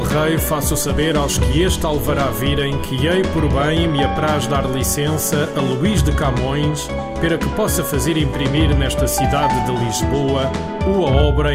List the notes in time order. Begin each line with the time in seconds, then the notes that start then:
Already playing: D3 F#3 B3 F#4 B4
0.00 F#3 B3 D4 F#4 B4
0.11 B1 C#5, snare, clap, closed hi-hat
0.24 F#3 B3 D4 F#4 B4
0.37 B1 D5, kick, closed hi-hat
0.51 closed hi-hat
0.63 B1, kick, closed hi-hat
0.90 B1 F#3 B3 D4 F#4 C#5, kick, closed hi-hat
1.03 closed hi-hat
1.16 B1, snare, clap, closed hi-hat
1.29 F#3 B3 D4 F#4 B4
1.42 B2 B4, open hi-hat
1.55 closed hi-hat
1.68 E2 E3 G#3 B3 E4 G#4 B4, kick, closed hi-hat
1.94 E2, closed hi-hat
2.07 E2 G#3 B3 E4 G#4 B4, closed hi-hat
2.20 E2 C#5, snare, clap, closed hi-hat
2.33 G#3 B3 E4 G#4 C#5
2.46 E2 C#5, kick, closed hi-hat
2.59 closed hi-hat
2.72 E2 B4, closed hi-hat
2.98 E2 G#3 B3 E4 G#4 B4, closed hi-hat
3.11 closed hi-hat
3.24 E2 C#5, snare, clap, closed hi-hat
3.38 G#3 B3 E4 G#4 B4 C#5
3.50 E3, kick, open hi-hat
3.64 closed hi-hat
3.77 F#2 C#3 F#3 A3 C#4 F#4 A4 C#5, kick, closed hi-hat
4.02 F#2 C#5, kick, closed hi-hat
4.16 F#2 A3 C#4 F#4 A4 C#5, closed hi-hat
4.28 F#2, snare, clap, closed hi-hat
4.42 A3 C#4 F#4 A4 C#5
4.55 F#2 C#5, kick, closed hi-hat
4.68 closed hi-hat
4.81 F#2, kick, closed hi-hat
5.07 F#2 A3 C#4 F#4 A4 E5, closed hi-hat
5.20 closed hi-hat
5.33 F#2, snare, clap, closed hi-hat
5.46 A3 C#4 F#4 A4 C#5
5.59 F#3 A4, open hi-hat
5.72 closed hi-hat
5.85 C#2 G#3 B3 C#4 E4 G#4 B4 C#5, kick, closed hi-hat
6.11 C#2 C#5, closed hi-hat
6.24 C#2 B3 C#4 E4 G#4 B4, closed hi-hat
6.37 C#2 B4, snare, clap, closed hi-hat
6.50 B3 C#4 E4 G#4 B4
6.63 C#2 B4, kick, closed hi-hat
6.77 closed hi-hat
6.89 C#2 C#5, closed hi-hat
7.16 C#2 B3 C#4 E4 G#4 B4, closed hi-hat
7.29 closed hi-hat
7.41 C#2 B4, snare, clap, closed hi-hat
7.55 B3 C#4 E4 G#4 B4
7.67 C#3 C#5, kick, open hi-hat
7.81 closed hi-hat
7.94 B1 D3 F#3 B3 D4 F#4 B4, kick, closed hi-hat
8.20 B1, kick, closed hi-hat
8.33 B1 F#3 B3 D4 F#4 B4, closed hi-hat
8.46 B1 C#5, snare, clap, closed hi-hat
8.59 F#3 B3 D4 F#4 B4
8.72 B1 D5, kick, closed hi-hat
8.86 closed hi-hat
8.98 B1, kick, closed hi-hat
9.24 B1 F#3 B3 D4 F#4 B4 E5, kick, closed hi-hat
9.38 closed hi-hat
9.50 B1 F#5, snare, clap, closed hi-hat
9.64 F#3 B3 D4 F#4 B4
9.76 B2 F#5, open hi-hat
9.90 closed hi-hat
10.02 E2 E3 G#3 B3 E4 G#4 B4 E5, kick, closed hi-hat
10.28 E2 E5, closed hi-hat
10.42 E2 G#3 B3 E4 G#4 B4, closed hi-hat
10.55 E2, snare, clap, closed hi-hat
10.68 G#3 B3 E4 G#4 B4
10.81 E2 D5, kick, closed hi-hat
10.94 closed hi-hat
11.07 E2 C#5, closed hi-hat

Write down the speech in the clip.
Rei, faço saber aos que este alvará virem que hei por bem me apraz dar licença a Luís de Camões para que possa fazer imprimir nesta cidade de Lisboa uma obra